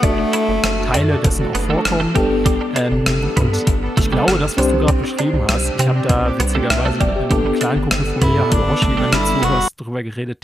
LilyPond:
<<
  \new Staff \with { instrumentName = "FM electric piano" } { \time 4/4 \key g \major \tempo 4 = 99 << { r1 | r1 | r2. e''8 d''16 g'16~ | g'16 r2. r8. | } \\ { <a d' fis' a'>2.~ <a d' fis' a'>8 <b d' g' a'>8~ | <b d' g' a'>2.~ <b d' g' a'>8 <c' d' g' c''>8~ | <c' d' g' c''>2.~ <c' d' g' c''>8 r8 | <b d' g' a'>2. <g b d' a'>4 | } >> }
  \new Staff \with { instrumentName = "Tenor saxophone" } { \time 4/4 \key g \major a2 r2 | r1 | r1 | r4. e'8 d'4 e'8 fis'8 | }
  \new Staff \with { instrumentName = "Analog polysynth" } { \time 4/4 \key g \major r4 r16 <d' fis' a'>16 r16 <d' fis' a'>16 r16 <d' fis' a'>16 r16 <d' fis' a'>8 r8. | r4 r16 <b d' a'>16 r16 <b d' a'>16 r16 <b d' a'>16 r16 <b d' a'>8 r8. | r4 r16 <c' d' g'>16 r16 <c' d' g'>16 r16 <c' d' g'>16 r16 <c' d' g'>8 r8. | r4 r16 <b d' a'>16 r16 <b d' a'>16 r16 <b d' a'>16 r16 <b d' a'>8 r8. | }
  \new Staff \with { instrumentName = "Clean electric guitar" } { \time 4/4 \key g \major d'16 r16 e'16 r8. d'16 r8. b16 a16 r16 a16 g16 r16 | g16 r16 d'16 r8. b16 r8. a16 g16 r8 b16 r16 | c'16 r16 d'16 r8. c'16 r8. b16 a16 r16 a16 g16 r16 | g16 r16 d'16 r8. b16 r8. a16 g16 r8 b16 r16 | }
  \new Staff \with { instrumentName = "Analog synth bass" } { \clef bass \time 4/4 \key g \major fis,,8 r16 fis,,16 fis,,8 fis,8 fis,,8 fis,,8 fis,,8 g,,8~ | g,,8 r16 g,,16 g,,8 g,8 g,,8 g,,8 g,,8 c,8~ | c,8 r16 c,16 c,8 c8 c,8 c,8 c,8 fis,,8 | g,,8 r16 g,,16 g,,8 g,8 g,,8 g,,8 g,,8 f,,8 | }
  \new DrumStaff \with { instrumentName = "Drums" } \drummode { \time 4/4 <hh bd>8 hh8 <hh ss>8 hh8 <hh bd>8 hh8 <hh ss>8 <hh bd>8 | <hh bd>8 hh8 <hh ss>8 <hh bd>8 <hh bd>8 <hh bd>8 <hh ss>8 hh8 | <hh bd>8 hh8 <hh ss>8 hh8 <hh bd>8 hh8 <hh ss>8 <hh bd>8 | <hh bd>8 hh8 <hh ss>8 <hh bd>8 <hh bd>8 <hh bd>8 <hh ss>8 hh8 | }
>>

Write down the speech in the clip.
äh, Teile dessen auch vorkommen. Ähm, und ich glaube, das, was du gerade beschrieben hast, ich habe da witzigerweise mit einem kleinen Kumpel von mir, hallo Hoshi, wenn du zuhörst, drüber geredet.